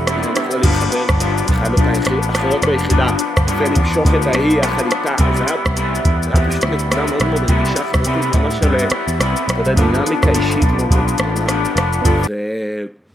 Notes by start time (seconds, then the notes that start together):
Already playing: E1 B3 D4 E4 A4
0.07 C3 G3 B3 E4, cross-stick, closed hi-hat, shaker
0.23 shaker
0.34 G3 B3 D4 E4 G4, cross-stick, closed hi-hat, shaker
0.51 shaker
0.62 G1 G2 F3 B3 D4, kick, closed hi-hat, crash, shaker
0.81 shaker
0.92 F3 B3 D4, closed hi-hat, shaker
1.09 G1, kick, cross-stick, shaker
1.20 G2 F3 B3 D4, closed hi-hat, shaker
1.38 shaker
1.48 B1 F3 B3 D4, kick, closed hi-hat, shaker
1.65 shaker
1.76 B1 G2 F3 B3 D4, kick, closed hi-hat, shaker
1.94 shaker
2.05 A1 F3 B3 D4, cross-stick, closed hi-hat, shaker
2.23 shaker
2.33 G2 F3 B3 D4, cross-stick, closed hi-hat, shaker
2.51 shaker
2.62 F1 F3 B3 D4, cross-stick, closed hi-hat, shaker
2.79 shaker
2.89 G1 G2 F3 B3 D4, kick, closed hi-hat, shaker
3.08 shaker
3.17 F3 B3 D4, closed hi-hat, shaker
3.37 G1, kick, cross-stick, shaker
3.46 G2 F3 B3 D4, closed hi-hat, shaker
3.66 shaker
3.75 E2 F3 B3 D4, kick, closed hi-hat, shaker
3.93 shaker
4.04 D2 G2 F3 B3 D4, kick, closed hi-hat, shaker
4.22 shaker
4.33 B1 F3 B3 D4, cross-stick, closed hi-hat, shaker
4.50 shaker
4.60 G2 F3 B3 D4, cross-stick, closed hi-hat, shaker
4.79 shaker
4.90 F3 B3 D4, cross-stick, closed hi-hat, shaker
5.06 shaker
5.18 C2 C3 G3 B3 E4, kick, closed hi-hat, shaker
5.37 shaker
5.47 G3 B3 E4, closed hi-hat, shaker
5.66 C2, kick, cross-stick, shaker
5.75 C3 G3 B3 E4, closed hi-hat, shaker
5.95 shaker
6.05 E2 G3 B3 E4, kick, closed hi-hat, shaker
6.23 shaker
6.34 E2 C3 G3 B3 E4, kick, closed hi-hat, shaker
6.51 shaker
6.61 D2 G3 B3 E4, cross-stick, closed hi-hat, shaker
6.79 shaker
6.90 C3 G3 B3 E4, cross-stick, closed hi-hat, shaker
7.07 shaker
7.20 B1 G3 B3 E4, cross-stick, closed hi-hat, shaker
7.36 shaker
7.48 C2 C3 G3 B3 E4, kick, closed hi-hat, shaker
7.65 shaker
7.76 G3 B3 E4, closed hi-hat, shaker
7.94 C2, kick, cross-stick, shaker
8.04 C3 G3 B3 E4, closed hi-hat, shaker
8.22 shaker
8.33 A2 G3 B3 E4, kick, closed hi-hat, shaker
8.51 shaker
8.62 G2 C3 G3 B3 E4, kick, closed hi-hat, shaker
8.79 shaker
8.90 B3 E4, muted picked electric bass stroke, cross-stick, closed hi-hat, shaker
8.94 G3
9.08 E2, shaker
9.19 C2 C3 G3 B3 E4, cross-stick, closed hi-hat, shaker
9.36 shaker
9.47 B1 G3 B3 E4, cross-stick, closed hi-hat, shaker
9.65 C2, shaker
9.74 G1 G2 F3 A#3 B3 D4 F4, kick, closed hi-hat, shaker
9.78 B3 D4 A4
9.94 shaker
10.05 F3 B3 D4, closed hi-hat, shaker
10.23 G1, kick, cross-stick, shaker
10.32 G2 F3 B3 D4, closed hi-hat, shaker
10.51 shaker
10.61 B1 F3 B3 D4, kick, closed hi-hat, shaker
10.79 shaker
10.89 B1 G2 F3 B3 D4, kick, closed hi-hat, shaker
11.08 shaker
11.17 A1 F3 B3 D4, cross-stick, closed hi-hat, shaker
11.36 shaker
11.46 G2 F3 B3 D4, cross-stick, closed hi-hat, shaker
11.65 shaker
11.74 F1 F3 B3 D4, cross-stick, closed hi-hat, shaker
11.93 shaker
12.02 G1 G2 F3 B3 D4 F4, kick, closed hi-hat, shaker
12.06 A4
12.23 shaker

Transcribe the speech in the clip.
היא גם יכלה להתחבר לחיילות היחיד- אחרות ביחידה, ולמשוך את ההיא יחד איתה. זה היה, היה פשוט נקודה מאוד מאוד רגישה חברתית, ממש על, אה, אתה יודע, דינמיקה אישית מאוד מאוד קטנה. ו...